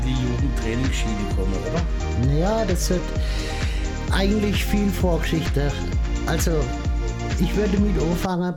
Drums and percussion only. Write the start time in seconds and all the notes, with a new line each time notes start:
0.04 closed hi-hat, shaker
0.16 open hi-hat, shaker
0.27 closed hi-hat, shaker
0.39 kick, closed hi-hat, shaker
0.62 open hi-hat, shaker
0.73 closed hi-hat, shaker
0.85 kick, clap, closed hi-hat, shaker
1.08 open hi-hat, shaker
1.19 closed hi-hat, shaker
1.31 kick, closed hi-hat, shaker
1.42 closed hi-hat, shaker
1.54 open hi-hat, shaker
1.66 closed hi-hat, shaker
1.77 kick, clap, closed hi-hat, shaker
1.89 shaker
2.00 open hi-hat, shaker
2.12 closed hi-hat, shaker
2.23 kick, closed hi-hat, shaker
2.46 open hi-hat, shaker
2.58 closed hi-hat, shaker
2.69 kick, clap, closed hi-hat, shaker
2.92 open hi-hat, shaker
3.04 closed hi-hat, shaker
3.16 kick, closed hi-hat, shaker
3.27 closed hi-hat, shaker
3.39 open hi-hat, shaker
3.50 closed hi-hat, shaker
3.62 kick, clap, closed hi-hat, shaker
3.74 shaker
3.85 open hi-hat, shaker
3.96 closed hi-hat, shaker
4.08 kick, closed hi-hat, shaker
4.31 open hi-hat, shaker
4.42 closed hi-hat, shaker
4.54 kick, clap, closed hi-hat, shaker
4.77 open hi-hat, shaker
4.89 closed hi-hat, shaker
5.00 kick, closed hi-hat, shaker
5.12 closed hi-hat, shaker
5.23 open hi-hat, shaker
5.35 closed hi-hat, shaker
5.46 kick, clap, closed hi-hat, shaker
5.58 shaker
5.69 open hi-hat, shaker
5.81 closed hi-hat, shaker
5.92 kick, closed hi-hat, shaker
6.04 clap, closed hi-hat, shaker
6.16 open hi-hat, shaker
6.27 closed hi-hat, shaker
6.39 kick, clap, closed hi-hat, shaker
6.50 closed hi-hat, shaker
6.62 open hi-hat, shaker
6.73 closed hi-hat, shaker
6.85 kick, closed hi-hat, shaker
6.96 closed hi-hat, shaker
7.08 open hi-hat, shaker
7.19 closed hi-hat, shaker
7.31 kick, snare, clap, closed hi-hat, shaker
7.42 snare, closed hi-hat, shaker
7.54 snare, open hi-hat, shaker
7.66 snare, closed hi-hat, shaker
7.77 kick, closed hi-hat, shaker
8.00 open hi-hat, ride, shaker
8.12 closed hi-hat, shaker
8.23 kick, clap, closed hi-hat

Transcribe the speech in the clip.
die Jugendtrainingsschiene gekommen, oder? Ja, das hat eigentlich viel Vorgeschichte. Also, ich würde mit anfangen